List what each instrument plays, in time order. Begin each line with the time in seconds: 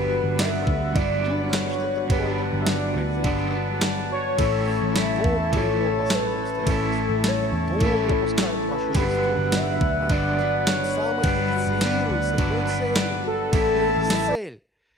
Already playing: picked electric bass G1, clean electric guitar G2 D3 F#3 B3 D4, twelve-string acoustic guitar G3, brass ensemble D4 B4 F#5, soft synth lead B4
0.10 twelve-string acoustic guitar F#4
0.24 picked electric bass G1
0.38 clean electric guitar D3 F#3 B3, twelve-string acoustic guitar D4, soft synth lead E5, snare, ride, tambourine
0.42 clean electric guitar D4
0.67 picked electric bass D2, twelve-string acoustic guitar F#4, kick
0.92 picked electric bass G1, clean electric guitar G2 D3, twelve-string acoustic guitar D4, soft synth lead D5, kick, ride
0.97 clean electric guitar F#3 B3 D4
1.24 twelve-string acoustic guitar B4
1.53 twelve-string acoustic guitar D4, soft synth lead C#5, snare, ride, tambourine
1.82 twelve-string acoustic guitar F#4
2.07 picked electric bass G1, clean electric guitar G2 D3, twelve-string acoustic guitar G3, kick, ride
2.11 clean electric guitar F#3 B3 D4, soft synth lead B4, brass ensemble A5
2.38 twelve-string acoustic guitar F#4
2.53 picked electric bass G1
2.62 soft synth lead E5
2.66 twelve-string acoustic guitar D4, soft synth lead D5, snare, ride, tambourine
2.95 picked electric bass D2, twelve-string acoustic guitar F#4
3.23 picked electric bass G1, clean electric guitar G2 D3 F#3 B3 D4, twelve-string acoustic guitar D4, kick, ride
3.51 clean electric guitar B3 D4, twelve-string acoustic guitar B4
3.55 clean electric guitar F#3
3.81 twelve-string acoustic guitar D4, snare, ride, tambourine
4.10 twelve-string acoustic guitar F#4, soft synth lead C#5
4.37 picked electric bass A1, clean electric guitar A2 E3 A3 C#4 E4, twelve-string acoustic guitar A2, brass ensemble E4 A4 C#5, kick, ride
4.67 twelve-string acoustic guitar E4
4.82 picked electric bass A1
4.93 clean electric guitar E3 A3, twelve-string acoustic guitar C#4, snare, ride, tambourine
4.97 clean electric guitar C#4 E4, soft synth lead E5
5.24 picked electric bass E2, twelve-string acoustic guitar E4, kick
5.50 picked electric bass A1, clean electric guitar A2 E3 A3, twelve-string acoustic guitar A3, kick, ride
5.56 clean electric guitar C#4 E4, soft synth lead C#5
5.81 twelve-string acoustic guitar A4
6.10 snare, ride, tambourine
6.14 soft synth lead B4
6.38 twelve-string acoustic guitar E4
6.63 picked electric bass A1, clean electric guitar A2 E3, twelve-string acoustic guitar A2, kick, ride
6.67 clean electric guitar A3 C#4 E4
6.72 soft synth lead A4
6.95 twelve-string acoustic guitar E4
7.10 picked electric bass A1
7.24 twelve-string acoustic guitar C#4, snare, ride, tambourine
7.28 soft synth lead C#5
7.52 picked electric bass E2, twelve-string acoustic guitar E4
7.78 picked electric bass A1, clean electric guitar A2 E3, twelve-string acoustic guitar A3, kick, ride
7.83 clean electric guitar A3 C#4 E4
8.10 twelve-string acoustic guitar A4, kick
8.38 twelve-string acoustic guitar C#4, snare, ride, tambourine
8.67 twelve-string acoustic guitar E4, soft synth lead B4
8.93 picked electric bass G1, clean electric guitar G2 D3, twelve-string acoustic guitar G3, brass ensemble D4 B4 F#5, kick, ride
8.97 clean electric guitar F#3 B3 D4
9.24 twelve-string acoustic guitar F#4
9.37 picked electric bass G1
9.52 twelve-string acoustic guitar D4, soft synth lead E5, snare, ride, tambourine
9.81 picked electric bass D2, twelve-string acoustic guitar F#4, kick
10.09 picked electric bass G1, clean electric guitar G2 D3 F#3 B3 D4, twelve-string acoustic guitar D4, soft synth lead D5, kick, ride
10.37 clean electric guitar B3 D4, twelve-string acoustic guitar B4
10.42 clean electric guitar F#3
10.67 twelve-string acoustic guitar D4, soft synth lead C#5, snare, ride, tambourine
10.96 twelve-string acoustic guitar F#4
11.23 picked electric bass G1, clean electric guitar G2 D3 F#3 B3 D4, twelve-string acoustic guitar G3, soft synth lead B4, kick, ride
11.53 twelve-string acoustic guitar F#4
11.67 picked electric bass G1
11.80 clean electric guitar D3 F#3 B3, twelve-string acoustic guitar D4, soft synth lead D5, snare, ride, tambourine
11.85 clean electric guitar D4
12.09 picked electric bass D2, twelve-string acoustic guitar F#4
12.37 picked electric bass G1, clean electric guitar G2 D3 F#3 B3 D4, twelve-string acoustic guitar D4, kick, ride
12.65 clean electric guitar B3 D4, twelve-string acoustic guitar B4
12.70 clean electric guitar F#3
12.95 twelve-string acoustic guitar D4, snare, ride, tambourine
13.24 twelve-string acoustic guitar F#4, soft synth lead A4
13.51 picked electric bass A1, clean electric guitar A2 E3 A3 C#4 E4, twelve-string acoustic guitar A2, brass ensemble E4 A4 E5 A5, kick, ride
13.81 twelve-string acoustic guitar E4
13.96 picked electric bass A1
14.07 clean electric guitar E3 A3, snare, ride, tambourine
14.13 clean electric guitar E4, soft synth lead E5
14.28 soft synth lead D5